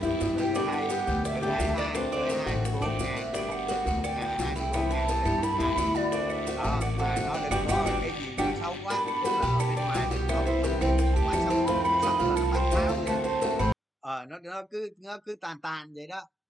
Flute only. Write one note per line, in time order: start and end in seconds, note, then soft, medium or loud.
0.38 0.74 G5 loud
0.73 1.25 F#5 loud
1.26 1.42 E5 loud
1.43 1.80 E5 loud
1.79 1.96 D5 medium
1.97 2.03 B4 medium
2.15 2.46 C5 medium
3.18 3.54 E5 medium
3.52 4.04 F#5 medium
4.05 4.21 G5 medium
4.22 4.54 G5 loud
4.58 4.94 G5 loud
4.92 5.46 A5 loud
5.44 5.60 B5 loud
5.61 5.97 B5 loud
5.96 6.32 D5 loud
6.30 6.82 E5 medium
6.83 6.89 F#5 medium
7.00 7.36 F#5 loud
7.35 7.51 G5 medium
7.51 7.63 G5 medium
7.68 7.80 G5 loud
7.87 7.98 G5 medium
8.39 8.50 G5 loud
8.90 9.06 B5 loud
9.08 9.61 B5 loud
9.60 9.75 A5 medium
9.76 10.09 G5 loud
10.28 10.44 E5 loud
10.45 10.78 E5 medium
10.80 10.96 G5 medium
10.97 11.15 G5 medium
11.14 11.67 A5 loud
11.65 11.83 B5 loud
11.84 12.37 B5 loud
12.35 12.54 A5 loud
12.53 12.89 G5 loud
13.07 13.23 A5 loud
13.24 13.57 A5 loud
13.59 13.72 B5 loud